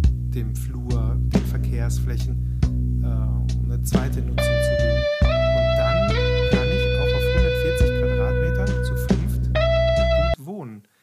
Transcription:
<<
  \new Staff \with { instrumentName = "Lead electric guitar" } { \time 12/8 \key b \minor \tempo 4. = 46 r1 r4 d''4 | e''4 b'8 b'2. r8 e''4 | }
  \new Staff \with { instrumentName = "Fingered electric bass" } { \clef bass \time 12/8 \key b \minor b,,4 b,,8 b,,4. b,,4. b,,4 b,,16 r16 | b,,4 b,,8 b,,4. b,,4. b,,4 b,,8 | }
  \new DrumStaff \with { instrumentName = "Drums" } \drummode { \time 12/8 <hh bd>4 hh8 <hh sn>4 hh8 <hh bd>4 hh8 <hh sn>4 hh8 | <hh bd>4 hh8 <hh sn>4 <hh bd>8 <hh bd>4 <hh sn>8 <hh sn>4 <hh sn>8 | }
>>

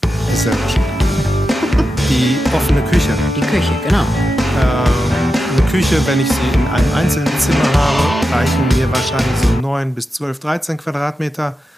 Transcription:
<<
  \new Staff \with { instrumentName = "Clean electric guitar" } { \time 4/4 \key a \major \tempo 4 = 125 a,8 cis'8 a'8 e'8 g8 g8 d'8 a,8 | a,8 cis'8 a'8 e'8 d8 d8 d'8 a'8 | a,8 cis'8 a'8 e'8 g8 g8 d'8 a,8 | a,8 cis'8 a'8 e'8 d8 d8 d'8 a'8 |
a,8 a8 cis'8 a'8 g8 a'8 b8 a,8 | }
  \new Staff \with { instrumentName = "Picked electric bass" } { \clef bass \time 4/4 \key a \major a,,4 fis,,8 r8 g,,8 g,,8 r8 a,,16 r16 | cis,8 r8 cis,8 r8 d,8 d,16 r16 d16 e,8 r16 | a,,4 fis,,8 r8 g,,8 e,8 r8 a,,16 r16 | cis,8 r8 cis,8 r8 d,8 d,16 r16 d16 cis,8 r16 |
a,,16 r16 e,16 r16 e,4 g,,8 r8 gis,,8 a,,16 r16 | }
  \new DrumStaff \with { instrumentName = "Drums" } \drummode { \time 4/4 <hho bd>4 <hho sn>8 bd8 <hho bd>4 <hho sn>8 bd8 | hho4 <hho sn>8 bd8 <hho bd>4 <hho sn>4 | <hho bd>4 <hho sn>8 bd8 <hho bd>4 <hho sn>8 bd8 | hho4 <hho sn>8 bd8 <hho bd>4 <hho sn>8 sn16 sn16 |
<cymc bd>8 hh8 <hh sn>8 hh8 <hh bd>8 hh8 <hh sn>8 <hh bd>8 | }
>>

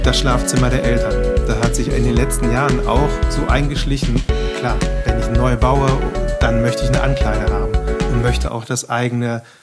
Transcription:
<<
  \new Staff \with { instrumentName = "Soft synth lead" } { \time 4/4 \key fis \minor \tempo 4 = 113 e''8 d''8 cis''4 b'8 a'8 a'8 gis'8~ | gis'2. r4 | a'4 cis''4 cis''8 a'4 d''8 | cis''4 cis''4 a'4. r8 | }
  \new Staff \with { instrumentName = "Synth arpeggio sound" } { \time 4/4 \key fis \minor r1 | r1 | fis'8 e'8 fis'8 fis'16 e'8 r16 fis'8 gis'16 fis'16 fis'8 | fis'8 e'8 fis'8 fis'16 e'8 r16 fis'8 gis'16 fis'16 fis'8 | }
  \new Staff \with { instrumentName = "Grand piano" } { \time 4/4 \key fis \minor <a cis' fis'>16 r16 <a cis' fis'>8 r8 <a cis' fis'>4 r4. | <gis b e'>16 r16 <gis b e'>8 r8 <gis b e'>4 r4. | <a cis' fis'>8. r8. <a cis' fis'>8. r8 <a cis' fis'>8. r8 | <a cis' e'>8. r8. <a cis' fis'>8. r8 <a cis' fis'>8. r8 | }
  \new Staff \with { instrumentName = "String machine" } { \clef bass \time 4/4 \key fis \minor <fis a cis'>1 | <e gis b>1 | r1 | r1 | }
  \new Staff \with { instrumentName = "Analog synth bass" } { \clef bass \time 4/4 \key fis \minor fis,,4 fis,,8 fis,,8 fis,,8 fis,,8 e,,8 fis,,8 | e,,4 e,,8 e,,8 e,,8 e,,8 e,,8 e,,8 | fis,,8 r16 fis,,16 fis,,8 fis,,8 fis,,8 gis,,8 fis,,8 e,,8 | fis,,8 r16 fis,,16 fis,,8 fis,,8 fis,,8 gis,,8 fis,,8 b,,8 | }
  \new DrumStaff \with { instrumentName = "Drums" } \drummode { \time 4/4 <hh bd>16 hh16 hh16 hh16 <hc sn>16 hh16 hh16 hh16 hh16 hh16 <hh bd>16 hh16 <hc sn>16 hh16 hho16 hh16 | <hh bd>16 hh16 hh16 hh16 <hc sn>16 hh16 <hh bd>16 hh16 <hh bd>16 hh16 <hh bd>16 hh16 sn8 sn16 sn16 | <cymc bd>8 hh16 hh16 <hc sn>8 <hh bd>16 hh16 <hh bd>8 <hh bd>16 hh16 <hc sn>8 hh16 hh16 | <hh bd>8 hh16 hh16 <hc sn>8 <hh bd>16 hh16 <hh bd>8 <hh bd>16 hh16 <hc sn>8 hh16 hh16 | }
>>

